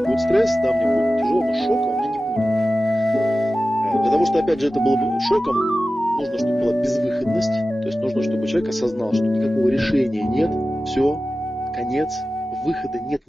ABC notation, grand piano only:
X:1
M:3/4
L:1/8
Q:1/4=72
K:D
V:1 name="Grand piano"
E,,2 [B,D^G]2 [B,DG]2 | A,,2 [A,CG]2 [A,CG]2 | ^A,,2 [F,EF]2 [B,,F,DF]2 | A,,2 [A,DF]2 [A,,A,EG]2 |
[D,,A,,F,A,DF]6 |]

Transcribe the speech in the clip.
будет стресс, да, мне будет тяжело, но шока у меня не будет. Э, для того, чтобы, опять же, это было бы шоком, нужно, чтобы была безвыходность, то есть нужно, чтобы человек осознал, что никакого решения нет, все, конец, выхода нет